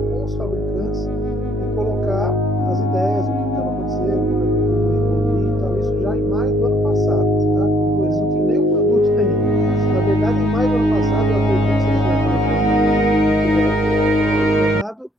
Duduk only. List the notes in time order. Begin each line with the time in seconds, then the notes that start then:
Already playing: C#4
0.50 B3
2.07 D#4
2.59 C#4
3.63 B3
4.67 A#3
8.93 B3
9.98 D#4
11.04 C#4
12.63 B3
13.14 D#4